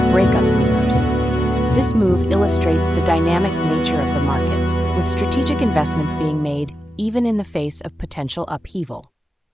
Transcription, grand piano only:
0, 0, Header, 1, 2, 480
1, 0, Start_track
1, 0, Key_signature, 1, "minor"
1, 0, Tempo, 1050788
1, 429, Tempo, 1119403
1, 919, Time_signature, 3, 2, 24, 8
1, 3821, End_track
2, 0, Start_track
2, 0, Title_t, "Grand piano"
2, 0, Program_c, 0, 0
2, 0, Control_c, 0, 64, 127
2, 0, Note_on_c, 0, 38, 38
2, 0, Note_on_c, 0, 45, 29
2, 0, Note_on_c, 0, 59, 33
2, 0, Note_on_c, 0, 71, 61
2, 0, Note_on_c, 0, 74, 59
2, 105, Note_off_c, 0, 45, 0
2, 105, Note_on_c, 0, 45, 26
2, 168, Note_off_c, 0, 71, 0
2, 189, Note_on_c, 0, 69, 51
2, 201, Note_off_c, 0, 59, 0
2, 263, Note_on_c, 0, 59, 32
2, 362, Note_off_c, 0, 45, 0
2, 414, Note_off_c, 0, 69, 0
2, 429, Note_on_c, 0, 45, 29
2, 434, Note_on_c, 0, 71, 43
2, 524, Note_off_c, 0, 59, 0
2, 591, Note_on_c, 0, 59, 23
2, 689, Note_off_c, 0, 45, 0
2, 756, Note_on_c, 0, 45, 23
2, 855, Note_off_c, 0, 59, 0
2, 902, Note_off_c, 0, 38, 0
2, 905, Note_off_c, 0, 71, 0
2, 919, Note_off_c, 0, 45, 0
2, 919, Note_on_c, 0, 40, 26
2, 927, Note_on_c, 0, 67, 37
2, 931, Control_c, 0, 64, 0
2, 933, Note_off_c, 0, 74, 0
2, 949, Note_on_c, 0, 52, 25
2, 979, Note_on_c, 0, 59, 24
2, 1006, Control_c, 0, 64, 127
2, 1009, Note_on_c, 0, 64, 27
2, 1040, Note_on_c, 0, 78, 29
2, 1069, Note_on_c, 0, 76, 28
2, 2809, Note_off_c, 0, 40, 0
2, 2817, Note_off_c, 0, 67, 0
2, 2839, Note_off_c, 0, 52, 0
2, 2869, Note_off_c, 0, 59, 0
2, 2899, Note_off_c, 0, 64, 0
2, 2930, Note_off_c, 0, 78, 0
2, 2959, Note_off_c, 0, 76, 0
2, 3798, Control_c, 0, 64, 0
2, 3821, End_track
0, 0, End_of_file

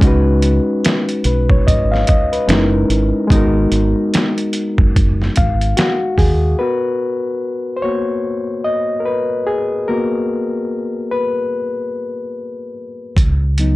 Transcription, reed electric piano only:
0, 0, Header, 1, 2, 480
1, 0, Start_track
1, 0, Tempo, 821918
1, 9, Time_signature, 4, 2, 24, 8
1, 8034, End_track
2, 0, Start_track
2, 0, Title_t, "Reed electric piano"
2, 0, Program_c, 0, 4
2, 0, Control_c, 0, 64, 127
2, 0, Note_on_c, 0, 56, 77
2, 2, Note_on_c, 0, 61, 70
2, 16, Note_on_c, 0, 63, 68
2, 17, Control_c, 0, 64, 0
2, 27, Note_on_c, 0, 66, 76
2, 40, Note_on_c, 0, 71, 83
2, 130, Control_c, 0, 64, 127
2, 731, Note_off_c, 0, 71, 0
2, 737, Note_on_c, 0, 71, 54
2, 870, Note_off_c, 0, 71, 0
2, 878, Note_on_c, 0, 73, 68
2, 967, Note_off_c, 0, 73, 0
2, 974, Note_on_c, 0, 75, 71
2, 1109, Note_off_c, 0, 75, 0
2, 1119, Note_on_c, 0, 77, 64
2, 1207, Note_off_c, 0, 77, 0
2, 1216, Note_on_c, 0, 75, 64
2, 1350, Note_off_c, 0, 75, 0
2, 1358, Note_on_c, 0, 71, 61
2, 1416, Note_off_c, 0, 56, 0
2, 1423, Note_off_c, 0, 61, 0
2, 1429, Note_off_c, 0, 63, 0
2, 1435, Note_off_c, 0, 66, 0
2, 1444, Note_on_c, 0, 56, 72
2, 1449, Note_on_c, 0, 61, 64
2, 1456, Note_on_c, 0, 63, 70
2, 1458, Control_c, 0, 64, 0
2, 1463, Note_on_c, 0, 64, 68
2, 1469, Note_on_c, 0, 70, 78
2, 1557, Control_c, 0, 64, 127
2, 1584, Note_off_c, 0, 71, 0
2, 1905, Note_off_c, 0, 56, 0
2, 1912, Note_on_c, 0, 56, 72
2, 1925, Note_on_c, 0, 59, 69
2, 1929, Note_off_c, 0, 61, 0
2, 1930, Note_off_c, 0, 63, 0
2, 1936, Note_off_c, 0, 64, 0
2, 1937, Note_on_c, 0, 63, 73
2, 1938, Control_c, 0, 64, 0
2, 1939, Note_off_c, 0, 70, 0
2, 1950, Note_on_c, 0, 66, 70
2, 1963, Note_on_c, 0, 70, 82
2, 2033, Control_c, 0, 64, 127
2, 3137, Note_on_c, 0, 77, 65
2, 3357, Note_off_c, 0, 77, 0
2, 3362, Note_off_c, 0, 66, 0
2, 3369, Note_on_c, 0, 66, 86
2, 3377, Note_on_c, 0, 78, 64
2, 3593, Note_off_c, 0, 66, 0
2, 3608, Note_on_c, 0, 68, 86
2, 3817, Note_off_c, 0, 56, 0
2, 3824, Note_off_c, 0, 59, 0
2, 3830, Note_off_c, 0, 63, 0
2, 3830, Note_off_c, 0, 78, 0
2, 3843, Note_off_c, 0, 70, 0
2, 3847, Note_on_c, 0, 71, 88
2, 3852, Note_on_c, 0, 70, 51
2, 3856, Note_off_c, 0, 68, 0
2, 3856, Note_on_c, 0, 59, 47
2, 3857, Control_c, 0, 64, 0
2, 3859, Note_on_c, 0, 66, 54
2, 3957, Control_c, 0, 64, 127
2, 4188, Note_off_c, 0, 70, 0
2, 4190, Note_off_c, 0, 59, 0
2, 4192, Note_off_c, 0, 66, 0
2, 4535, Note_on_c, 0, 72, 70
2, 4556, Note_off_c, 0, 71, 0
2, 4569, Note_off_c, 0, 72, 0
2, 4569, Note_on_c, 0, 73, 80
2, 4576, Note_on_c, 0, 58, 38
2, 4578, Note_on_c, 0, 59, 34
2, 4579, Note_on_c, 0, 66, 49
2, 4789, Note_off_c, 0, 58, 0
2, 4790, Note_off_c, 0, 59, 0
2, 4791, Note_off_c, 0, 66, 0
2, 5048, Note_on_c, 0, 75, 87
2, 5063, Note_off_c, 0, 73, 0
2, 5256, Note_on_c, 0, 70, 57
2, 5262, Note_off_c, 0, 75, 0
2, 5288, Note_on_c, 0, 71, 77
2, 5289, Note_off_c, 0, 70, 0
2, 5528, Note_on_c, 0, 68, 88
2, 5536, Note_off_c, 0, 71, 0
2, 5769, Note_on_c, 0, 70, 84
2, 5774, Note_on_c, 0, 58, 55
2, 5776, Note_off_c, 0, 68, 0
2, 5777, Note_on_c, 0, 59, 49
2, 5780, Note_on_c, 0, 66, 54
2, 6466, Note_off_c, 0, 70, 0
2, 6468, Note_off_c, 0, 58, 0
2, 6470, Note_off_c, 0, 59, 0
2, 6472, Note_off_c, 0, 66, 0
2, 6491, Note_on_c, 0, 71, 76
2, 7427, Note_off_c, 0, 71, 0
2, 7696, Control_c, 0, 64, 0
2, 7794, Control_c, 0, 64, 127
2, 7936, Note_on_c, 0, 54, 45
2, 7939, Note_on_c, 0, 59, 41
2, 7943, Note_on_c, 0, 63, 49
2, 8034, Note_off_c, 0, 54, 0
2, 8034, Note_off_c, 0, 59, 0
2, 8034, Note_off_c, 0, 63, 0
2, 8034, End_track
0, 0, End_of_file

